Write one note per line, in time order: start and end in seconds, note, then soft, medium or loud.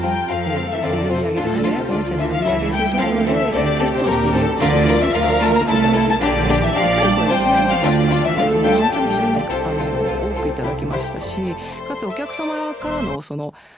0.00 0.24 F2 medium
0.00 0.11 G3 medium
0.00 0.11 C4 medium
0.00 0.30 F4 medium
0.00 0.11 F4 medium
0.00 0.30 G5 loud
0.29 0.78 F2 medium
0.29 0.70 F3 medium
0.29 0.37 C4 medium
0.29 0.38 F4 medium
0.29 1.39 A4 medium
0.29 0.71 F5 loud
0.56 0.64 C4 medium
0.56 0.64 F4 medium
0.71 0.84 E3 medium
0.71 0.85 E5 loud
0.83 1.32 F2 medium
0.83 1.11 D3 medium
0.83 0.91 C4 medium
0.83 0.91 F4 medium
0.83 1.12 D5 loud
1.09 1.20 C3 medium
1.09 1.18 C4 medium
1.09 1.17 F4 medium
1.09 1.19 C5 loud
1.36 1.86 D2 medium
1.36 1.78 A2 medium
1.36 1.45 D4 medium
1.36 1.44 F4 medium
1.36 2.46 F4 medium
1.36 1.78 A4 loud
1.63 1.72 D4 medium
1.63 1.71 F4 medium
1.79 1.92 C3 medium
1.79 1.93 C5 loud
1.91 2.39 D2 medium
1.91 2.01 D3 medium
1.91 1.99 D4 medium
1.91 1.99 F4 medium
1.91 2.19 D5 medium
2.18 2.32 E3 medium
2.18 2.26 D4 medium
2.18 2.26 F4 medium
2.18 2.24 E5 loud
2.32 2.46 F3 medium
2.32 2.45 F5 loud
2.44 2.93 C#2 loud
2.44 2.73 E3 loud
2.44 2.53 E4 medium
2.44 2.99 E4 medium
2.44 2.53 A4 medium
2.44 2.71 E5 loud
2.71 3.00 G3 loud
2.71 2.80 E4 medium
2.71 2.80 A4 medium
2.71 2.98 G5 loud
2.99 3.46 D2 loud
2.99 3.26 F3 medium
2.99 3.07 C4 medium
2.99 3.07 A4 medium
2.99 3.53 A4 medium
2.99 3.26 F5 loud
3.26 3.35 E3 loud
3.26 3.34 C4 medium
3.26 3.34 A4 medium
3.26 3.53 E5 loud
3.52 4.00 D2 medium
3.52 3.92 D3 loud
3.52 3.61 C4 medium
3.52 4.60 G4 loud
3.52 3.61 A4 medium
3.52 3.93 D5 loud
3.80 3.88 C4 medium
3.80 3.88 A4 medium
3.92 4.06 C3 medium
3.92 4.07 C5 loud
4.06 4.54 D2 loud
4.06 4.33 A#2 loud
4.06 4.14 C4 medium
4.06 4.14 A4 medium
4.06 4.33 A#4 loud
4.33 4.41 A2 loud
4.33 4.42 C4 medium
4.33 4.60 A4 loud
4.33 4.42 A4 medium
4.60 5.08 D2 loud
4.60 5.00 D3 loud
4.60 5.13 F4 loud
4.60 4.68 F4 loud
4.60 4.68 A#4 loud
4.60 5.00 D5 loud
4.87 4.96 F4 loud
4.87 4.95 A#4 loud
5.00 5.14 E3 loud
5.00 5.14 E5 loud
5.14 5.61 D2 loud
5.14 5.40 F3 loud
5.14 5.22 F4 medium
5.14 5.68 A#4 loud
5.14 5.23 A#4 medium
5.14 5.41 F5 loud
5.40 5.54 A3 loud
5.40 5.49 F4 medium
5.40 5.49 A#4 medium
5.40 5.47 A5 loud
5.54 5.68 A#3 loud
5.54 5.60 A#5 loud
5.67 6.15 C2 loud
5.67 6.07 A3 loud
5.67 5.76 E4 medium
5.67 6.20 A4 loud
5.67 5.76 A4 medium
5.67 6.07 A5 loud
5.94 6.02 E4 medium
5.94 6.02 A4 medium
6.08 6.13 A3 loud
6.08 6.14 A5 loud
6.20 6.69 A#1 loud
6.20 6.61 D3 loud
6.20 6.28 D4 loud
6.20 6.29 G4 loud
6.20 6.74 G4 loud
6.20 6.61 D5 loud
6.49 6.57 D4 loud
6.49 6.57 G4 loud
6.62 6.75 E3 loud
6.62 6.76 E5 loud
6.75 7.23 A#1 loud
6.75 7.02 F3 loud
6.75 6.84 D4 medium
6.75 6.84 G4 medium
6.75 7.28 D5 loud
6.75 7.03 F5 loud
7.02 7.15 G3 loud
7.02 7.11 D4 medium
7.02 7.10 G4 medium
7.02 7.08 G5 loud
7.16 7.29 A3 loud
7.16 7.29 A5 loud
7.29 7.77 A1 loud
7.29 7.70 G3 loud
7.29 7.37 C4 medium
7.29 7.37 F4 medium
7.29 7.82 C5 loud
7.29 7.70 G5 loud
7.56 7.64 C4 medium
7.56 7.64 F4 medium
7.70 7.83 F3 loud
7.70 7.84 F5 loud
7.82 8.31 D2 loud
7.82 8.24 D3 loud
7.82 7.92 D4 loud
7.82 8.37 F4 loud
7.82 7.91 F4 loud
7.82 8.25 D5 loud
8.11 8.19 D4 medium
8.11 8.19 F4 medium
8.24 8.29 E3 loud
8.24 8.38 E5 loud
8.37 8.86 D2 loud
8.37 8.45 F3 loud
8.37 8.46 D4 medium
8.37 8.46 F4 medium
8.37 8.91 A4 loud
8.37 8.45 F5 loud
8.64 8.78 G3 loud
8.64 8.72 D4 medium
8.64 8.73 F4 medium
8.64 8.78 G5 loud
8.78 8.93 A3 loud
8.78 8.93 A5 loud
8.92 9.43 A#1 loud
8.92 9.34 G3 loud
8.92 9.01 D4 medium
8.92 9.48 G4 medium
8.92 9.01 G4 medium
8.92 9.35 G5 loud
9.21 9.29 D4 medium
9.21 9.29 G4 medium
9.35 9.41 D3 medium
9.35 9.50 D5 loud
9.49 10.00 C2 loud
9.49 10.62 C3 loud
9.49 9.58 F4 medium
9.49 10.89 A4 medium
9.49 9.58 A4 medium
9.49 10.62 C5 loud
9.78 9.86 F4 medium
9.78 9.86 A4 medium
10.07 10.58 C2 medium
10.07 10.15 F4 medium
10.07 10.15 A4 medium
10.35 10.44 F4 medium
10.35 10.43 A4 medium
10.64 11.14 C2 medium
10.64 10.72 E4 medium
10.64 10.72 G4 medium
10.92 11.00 E4 medium
10.92 11.00 G4 medium
10.92 11.01 C5 medium
10.92 10.97 C6 medium
11.01 11.20 G4 medium
11.01 11.11 G5 medium
11.19 11.66 F1 medium
11.19 11.66 F2 medium
11.19 11.74 A4 medium
11.19 11.28 D5 medium
11.19 11.74 A5 medium
11.47 11.55 C5 soft
11.73 12.28 A4 medium
11.73 12.10 C5 medium
11.73 12.10 C6 medium
12.09 12.28 E5 medium
12.09 12.29 E6 medium
12.28 12.83 C5 medium
12.28 12.55 D5 medium
12.28 12.56 D6 medium
12.54 12.83 A#4 medium
12.54 12.62 A#5 medium
12.82 13.17 E1 medium
12.82 13.17 E2 medium
12.82 13.17 C5 medium
12.82 13.10 E5 medium
12.82 13.17 C6 medium
13.09 13.17 C5 medium